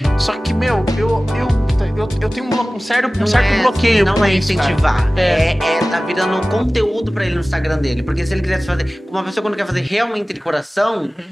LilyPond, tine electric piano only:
\new Staff \with { instrumentName = "Tine electric piano" } { \time 4/4 \key g \major \tempo 4 = 73 <a d' fis' g' b'>4. <a d' fis' g' b'>2~ <a d' fis' g' b'>8 | <a d' fis' g' b'>4. <a d' fis' g' b'>4~ <a d' fis' g' b'>16 <a d' fis' g' b'>8. <a d' fis' g' b'>8 | <c' d' e'>4. <c' d' e' g' b'>2~ <c' d' e' g' b'>8 | }